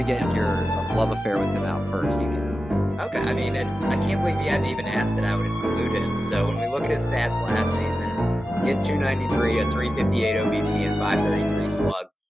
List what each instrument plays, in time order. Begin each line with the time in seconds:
Already playing: double bass A#1, upright piano A#1 A#2 D3 G3 A#3 F4
0.00 violin section G5
0.19 upright piano F1 F2 D3 G3 A#3 F4, double bass F1, violin section A#5
0.44 violin section A5
0.89 upright piano A#1 A#2 D3 G3 A#3 F4, double bass A#1, violin section G5
1.33 upright piano G1 G2 D3 G3 A#3, double bass G1, violin section E5
1.37 upright piano F4
1.58 violin section D5
2.01 double bass D2, upright piano D2 D3 G3 A#3 F4
2.70 upright piano G1 G2 D3 G3 A#3 F4, double bass G1
2.93 violin section E5
3.13 double bass G1, upright piano G1 G2 E3 G3 A#3
3.17 upright piano G4
3.38 violin section F5
3.61 violin section G5
3.80 upright piano G1 G2 E3 G3 A#3, double bass G1, violin section A#5
3.84 upright piano G4
3.94 violin section A5
4.04 violin section G5
4.50 double bass G1, upright piano G1 G2 E3 G3 A#3 G4, violin section A#5
4.72 double bass G1
4.78 upright piano F#1
4.84 upright piano G1, violin section A5
4.89 upright piano G#1 E3
4.94 upright piano A1 A2 A3 C#4 A4, double bass A1
5.18 violin section C#6
5.62 double bass E1, upright piano E1 E2 E3 A3 C#4
5.66 upright piano A4
6.32 double bass A1, upright piano A1 A2 E3 A3 C#4 A4
6.57 violin section F5
6.78 double bass A#1, upright piano A#1 A#2 F3 A#3 D4 A4
7.03 violin section A5
7.26 violin section A#5
7.48 double bass F1, upright piano F1 F2 F3 A3 A#3 D4, violin section D6
7.72 violin section A#5
8.17 double bass A#1, upright piano A#1 A#2 F3 A#3 D4 A4
8.40 double bass F1, violin section F5
8.47 upright piano E2
8.52 upright piano F2
8.57 upright piano F#2 F3
8.62 upright piano G1 G2 A#3 D4 G4, double bass G1
8.86 violin section A5
9.09 violin section A#5
9.29 upright piano D2 D3 F3 A#3 D4 G4, double bass D2, violin section D6
9.53 violin section C#6
9.99 double bass G1, upright piano G1 G2 F3 A#3 D4 G4
10.21 double bass F#1, violin section E5
10.28 upright piano F1
10.33 upright piano F#1
10.39 upright piano G1 E3
10.44 upright piano G#1 G#2 B3 D4 G#4, double bass G#1
10.66 violin section F#5
11.10 double bass G#1, upright piano G#1 G#2 E3 B3 D4
11.14 upright piano G#4
11.19 violin section G#5
11.34 violin section E5
11.64 violin section D5
11.79 upright piano G#1 G#2 E3 B3 D4 G#4, double bass G#1